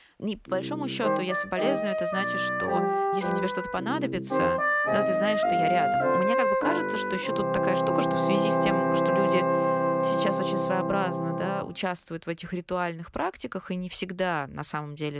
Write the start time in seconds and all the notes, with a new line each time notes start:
0.47 C2
1.02 D#3 G3 G4 C5
1.30 D5
1.57 D#3 G3 G4 D#5
2.13 B1 D5
2.67 F3 G3 G4
3.21 F3 G3 G4 B4
3.76 C2
4.30 D#3 C4 G4 C5
4.58 D5
4.85 G#1 C3 C4 G#4 D#5
5.43 G1 F5
6.00 D3 C4 F4 C5
6.61 G1 D3 D4 F4 B4
7.23 C2 E3 C4 G4 C5